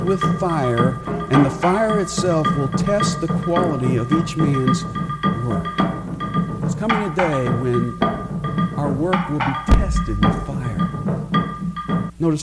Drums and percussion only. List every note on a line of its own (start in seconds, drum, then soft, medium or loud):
0.07 taiko high soft
0.07 high woodblock soft
0.21 taiko low-mid medium
0.21 taiko mid medium
0.21 taiko high medium
0.21 high woodblock soft
0.38 taiko high soft
0.50 taiko high soft
0.50 high woodblock soft
0.64 high woodblock soft
0.78 taiko low-mid medium
0.78 taiko mid medium
0.78 taiko high medium
0.78 high woodblock soft
1.06 taiko medium
1.06 taiko high soft
1.06 high woodblock soft
1.20 taiko high soft
1.20 high woodblock soft
1.33 taiko rim medium
1.33 taiko loud
1.33 taiko high medium
1.33 high woodblock medium
1.49 taiko high soft
1.61 taiko rim medium
1.61 taiko high soft
1.61 high woodblock soft
1.75 taiko high soft
1.75 high woodblock soft
1.89 taiko high medium
1.89 high woodblock soft
2.04 taiko high soft
2.17 taiko low-mid medium
2.17 taiko mid medium
2.17 taiko high soft
2.17 high woodblock soft
2.31 taiko high soft
2.31 high woodblock soft
2.45 taiko low-mid medium
2.45 taiko mid medium
2.45 taiko high medium
2.45 high woodblock soft
2.60 taiko low-mid medium
2.60 taiko mid medium
2.60 taiko high soft
2.72 taiko low-mid medium
2.72 taiko mid medium
2.72 taiko high soft
2.72 high woodblock soft
2.86 high woodblock soft
3.00 taiko low-mid medium
3.00 taiko mid medium
3.00 taiko high medium
3.00 high woodblock soft
3.17 taiko high soft
3.28 taiko low-mid medium
3.28 taiko mid medium
3.28 taiko high soft
3.28 high woodblock soft
3.43 taiko high soft
3.43 high woodblock soft
3.56 taiko medium
3.56 taiko low-mid medium
3.56 taiko mid medium
3.56 taiko high medium
3.56 high woodblock soft
3.70 taiko high soft
3.84 taiko low-mid medium
3.84 taiko mid medium
3.84 taiko high medium
3.84 high woodblock soft
3.98 taiko high soft
3.98 high woodblock soft
4.11 taiko low-mid medium
4.11 taiko mid medium
4.11 taiko high medium
4.11 high woodblock soft
4.26 taiko high soft
4.39 taiko low-mid medium
4.39 taiko mid medium
4.39 taiko high soft
4.39 high woodblock soft
4.53 taiko high soft
4.53 high woodblock soft
4.67 taiko low-mid medium
4.67 taiko mid medium
4.67 taiko high medium
4.67 high woodblock soft
4.81 taiko low-mid medium
4.81 taiko mid medium
4.81 taiko high soft
4.95 taiko low-mid medium
4.95 taiko mid medium
4.95 taiko high soft
4.95 high woodblock soft
5.09 high woodblock soft
5.23 taiko low-mid medium
5.23 taiko mid medium
5.23 taiko high medium
5.23 high woodblock soft
5.38 taiko high soft
5.51 taiko medium
5.51 taiko high soft
5.51 high woodblock soft
5.65 taiko high soft
5.65 high woodblock soft
5.78 taiko loud
5.78 taiko low-mid medium
5.78 taiko mid medium
5.78 taiko high medium
5.78 high woodblock medium
5.93 taiko low-mid medium
5.93 taiko mid medium
5.93 taiko high soft
6.06 taiko low-mid medium
6.06 taiko mid medium
6.06 taiko high medium
6.20 taiko low-mid medium
6.20 taiko mid medium
6.20 taiko high soft
6.20 high woodblock soft
6.34 taiko low-mid medium
6.34 taiko mid medium
6.34 taiko high medium
6.34 high woodblock soft
6.48 taiko low-mid medium
6.48 taiko mid medium
6.62 taiko low-mid medium
6.62 taiko mid medium
6.62 taiko high medium
6.77 taiko high soft
6.89 taiko rim medium
6.89 taiko high medium
6.89 high woodblock medium
7.05 taiko high soft
7.19 taiko rim medium
7.19 taiko high soft
7.33 high woodblock soft
7.46 taiko low-mid loud
7.46 taiko mid loud
7.46 taiko high medium
7.46 high woodblock soft
7.60 taiko high soft
7.74 taiko high medium
7.74 high woodblock soft
7.89 taiko high soft
8.01 taiko loud
8.01 taiko low-mid medium
8.01 taiko mid medium
8.01 taiko high medium
8.01 high woodblock medium
8.15 taiko low-mid medium
8.15 taiko mid medium
8.15 taiko high soft
8.29 taiko low-mid medium
8.29 taiko mid medium
8.29 taiko high medium
8.44 taiko low-mid medium
8.44 taiko mid medium
8.44 taiko high soft
8.44 high woodblock soft
8.57 taiko low-mid medium
8.57 taiko mid medium
8.57 taiko high medium
8.57 high woodblock soft
8.72 taiko low-mid medium
8.72 taiko mid medium
8.72 taiko high soft
8.85 taiko low-mid medium
8.85 taiko mid medium
8.85 taiko high medium
9.00 taiko high soft
9.13 taiko rim medium
9.13 taiko high medium
9.13 high woodblock medium
9.28 taiko high soft
9.41 taiko rim medium
9.41 taiko high soft
9.54 high woodblock soft
9.68 taiko low-mid loud
9.68 taiko mid loud
9.68 taiko high medium
9.68 high woodblock soft
9.82 taiko high soft
9.94 taiko high medium
9.94 high woodblock soft
10.09 taiko high soft
10.22 taiko loud
10.22 taiko low-mid medium
10.22 taiko mid loud
10.22 taiko high medium
10.22 high woodblock medium
10.36 taiko high soft
10.50 taiko low-mid medium
10.50 taiko mid medium
10.50 taiko high medium
10.63 taiko low-mid medium
10.63 taiko mid medium
10.63 taiko high soft
10.63 high woodblock soft
10.77 taiko low-mid medium
10.77 taiko mid medium
10.77 taiko high medium
10.77 high woodblock soft
10.91 taiko low-mid medium
10.91 taiko mid medium
10.91 taiko high soft
11.05 taiko low-mid loud
11.05 taiko mid medium
11.05 taiko high soft
11.18 taiko high soft
11.32 taiko low-mid loud
11.32 taiko mid loud
11.32 taiko high medium
11.32 high woodblock medium
11.46 taiko high soft
11.61 taiko high medium
11.76 high woodblock soft
11.88 taiko low-mid loud
11.88 taiko mid medium
11.88 taiko high medium
11.88 high woodblock soft
12.02 taiko high soft